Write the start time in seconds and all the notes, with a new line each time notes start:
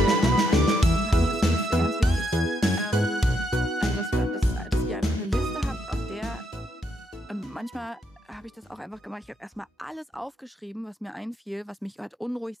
Already playing: D4 G4 A4 D5 B5
0.08 snare
0.23 B1, snare
0.38 snare
0.53 D2 D4 G4 A4 B4 D6, snare
0.68 snare
0.83 E2 E6, kick, closed hi-hat
1.13 E2 B3 E4 G#4 B4 E6, kick, closed hi-hat
1.43 E2 E6, snare, closed hi-hat
1.72 E2 B3 E4 G#4 B4, closed hi-hat, cowbell
2.03 E2 G#6, kick, closed hi-hat
2.32 E2 B3 E4 G#4 B4, closed hi-hat
2.62 F#2 G#6, snare, closed hi-hat
2.93 G#2 B3 E4 G#4 B4 F#6, closed hi-hat
3.23 B1, kick, closed hi-hat
3.53 B1 B3 D#4 F#4 B4, closed hi-hat
3.83 B1, snare, closed hi-hat
4.12 B1 B3 D#4 F#4 B4, closed hi-hat
4.43 B1, kick, closed hi-hat
4.72 B1 B3 D#4 F#4 B4, kick, closed hi-hat
5.03 D#2, snare, closed hi-hat
5.33 F#2 B3 D#4 F#4 B4 D#6, kick, closed hi-hat
5.63 A1 E6, kick, closed hi-hat
5.93 A1 B3 C#4 E4 A4, kick, closed hi-hat
6.23 A1 E6, snare, closed hi-hat
6.53 A1 B3 C#4 E4 B4, closed hi-hat
6.83 A1 F#6, kick, closed hi-hat
7.12 A1 B3 C#4 E4 A4 E6, closed hi-hat
7.43 C#2 B5, snare, closed hi-hat
7.73 E2 B3 C#4 E4 F#4, closed hi-hat
8.03 G1 D6, kick, closed hi-hat
8.33 G1 B3 D4 G4 A4, kick, closed hi-hat
8.63 G1, snare, closed hi-hat
8.78 mid tom
8.92 G1 B3 D4 G4 B4 D#6, closed hi-hat
9.23 B1, kick, closed hi-hat
9.52 B1 B3 D#4 F#4 B4, kick, closed hi-hat, mid tom
9.83 D#2, snare, closed hi-hat
10.12 F#2 B3 D#4 F#4 B4, kick, closed hi-hat, cowbell